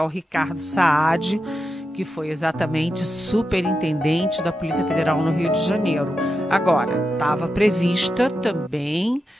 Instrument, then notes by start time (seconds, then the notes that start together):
grand piano
0.35 F#2
0.73 C#3
1.09 A3
1.46 C#4
2.54 B2
2.91 F#3
3.28 B3
3.65 D#4 G#5
4.01 F#5
4.20 D#5
4.38 C#5
4.71 F#2 A4 F#5
4.90 F#3 E5
5.07 F#5
5.12 C#3
5.29 F#3
5.45 A3 D#5
5.66 F#3
5.84 C#3
6.03 F#3
6.17 C#3 C#5
6.38 F#3
6.52 A4
6.56 A3
6.73 F#3
6.88 B4
6.92 B2 D#4
7.11 B3
7.29 F#3
7.48 B3
7.67 F#3
7.85 B3
8.02 F#3
8.20 B3
8.36 F#3
8.54 B3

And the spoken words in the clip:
o Ricardo Saad, que foi exatamente superintendente da Polícia Federal no Rio de Janeiro. Agora, estava prevista também